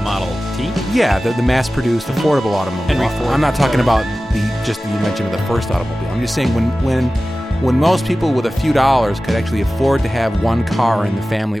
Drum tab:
HH |o-o-o-o-o-o-o-o-|o-o-o-o-o-o-----|o---o---o---o---|o---o---o---o---|
SD |----o--o----o---|----o--o----o---|----o--o----o---|----o--o----o---|
T2 |----------------|--------------o-|----------------|----------------|
FT |----------------|---------------o|----------------|----------------|
BD |------o-o-------|o-----o-o-------|o-----o-o-o-----|o-----o-o-o-----|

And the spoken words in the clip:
Model T. Yeah, the, the mass-produced affordable automobile. Mm-hmm. Henry Ford, I'm not talking about the just the invention of the first automobile. I'm just saying when when when most people with a few dollars could actually afford to have one car in the family